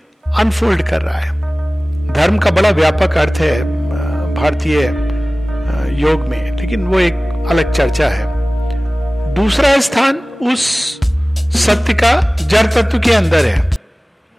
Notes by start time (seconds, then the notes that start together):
0.23 D2 D4 F4 A4 E5, tabla na
0.42 tabla na
0.75 tabla na
0.91 tabla na
1.09 tabla na
1.43 tabla na
1.59 tabla na
1.77 tabla na
2.09 tabla na
2.26 E2, tabla na
2.45 tabla na
2.78 tabla na
2.94 D2, tabla na
3.12 tabla na
3.46 tabla na
3.62 tabla na
3.80 tabla na
4.14 tabla na
4.29 tabla na
4.48 tabla na
4.81 tabla na
4.96 A1, tabla na
5.16 tabla na
5.48 tabla na
5.63 A#1 A#4 F5, tabla na
5.82 tabla na
6.16 tabla na
6.31 tabla na
6.49 tabla na
6.82 tabla na
6.98 tabla na
7.17 tabla na
7.51 tabla na
7.66 A#1, tabla na
7.85 tabla na
8.17 tabla na
8.33 A#1, tabla na
8.50 tabla na
8.85 tabla na
9.01 tabla na
9.20 tabla na
9.52 tabla na
11.02 D2, kick, closed hi-hat
11.36 closed hi-hat
11.55 snare
11.69 snare, closed hi-hat
12.03 closed hi-hat
12.22 kick
12.38 closed hi-hat
12.56 snare
12.71 closed hi-hat
13.05 E2, snare, closed hi-hat
13.24 closed hi-hat
13.39 closed hi-hat
13.56 kick
13.72 D2, kick, closed hi-hat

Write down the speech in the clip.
अनफोल्ड कर रहा है। धर्म का बड़ा व्यापक अर्थ है भारतीय योग में, लेकिन वो एक अलग चर्चा है। दूसरा स्थान उस सत्य का जड़ तत्व के अंदर है।